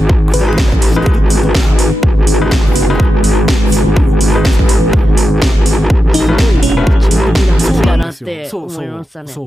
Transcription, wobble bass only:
0.00 G#1
0.34 G#1
0.72 A1
1.06 G#1
1.20 G#1
1.69 G#1
2.03 G#1
2.17 G#1
2.66 F#1
3.00 G#1
3.24 G#1
3.48 G#1
3.87 G#1
4.21 G#1
4.59 A1
4.93 G#1
5.08 G#1
5.42 G#1
5.56 G#1
5.90 A1
6.04 A1
6.53 E1
6.87 A1
7.11 A1
7.35 A1
7.74 A1

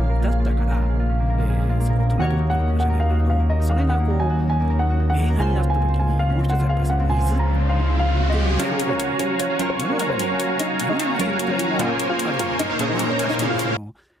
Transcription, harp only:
Already playing: C#4 F4 G#4
0.00 A#3
0.10 A#4
0.20 F4
0.30 G#4
0.40 F4
0.50 C#4
0.60 A#3
0.69 A#4
0.80 F4
0.90 G#4
0.99 F4
1.09 C#4
1.20 A#3
1.30 A#4
1.39 F4
1.50 G#4
1.60 G#4
1.69 F4
1.80 A#3
1.90 A#4
1.99 A#4
2.10 A#4
2.20 A#3
2.30 A#4
2.40 D#4
2.50 F#4
2.59 D#4
2.69 C#4
2.80 A#3
2.90 A#4
3.00 D#4
3.10 F#4
3.20 D#4
3.30 C#4
3.40 A#3
3.50 A#4
3.60 D#4
3.70 F#4
3.80 D#4
3.90 C#4
4.00 A#3
4.10 A#4
4.20 D#4
4.30 F#4
4.40 D#4
4.50 C#4
4.60 A#3
4.70 A#4
4.80 D#4
4.90 F#4
5.00 D#4
5.10 C#4
5.20 A#3
5.30 A#4
5.40 F4
5.50 G#4
5.60 F4
5.70 C#4
5.80 C4
5.90 C5
6.00 F4
6.10 G#4
6.20 F4
6.30 C#4
6.39 C4
6.50 C5
6.59 F4
6.70 G#4
6.80 F4
6.90 C#4
6.99 C4
7.10 C5
7.19 F4
7.29 G#4
7.39 F4
7.49 C#4
7.59 C4
7.69 C5
7.79 F4
7.89 G#4
7.99 F4
8.09 C#4
8.19 C4
8.29 C5
8.39 F4
8.49 G#4

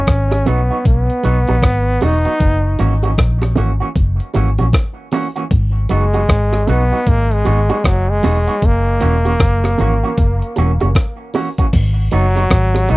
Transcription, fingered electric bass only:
0.08 G#1
0.48 B1
0.86 B1
1.25 B1
1.50 A#1
1.63 G#1
2.03 E1
2.41 F#1
2.81 G#1
3.19 A#1
3.58 G#1
3.96 F#1
4.36 G#1
4.60 A#1
5.52 G#1
5.91 F#1
6.30 G#1
6.69 B1
7.07 G#1
7.47 G#1
7.85 F#1
8.25 E1
8.63 F#1
9.03 E1
9.40 F#1
9.80 G#1
10.18 F#1
10.58 E1
10.83 F#1
11.74 G#1
12.13 F#1
12.51 G#1
12.91 B1

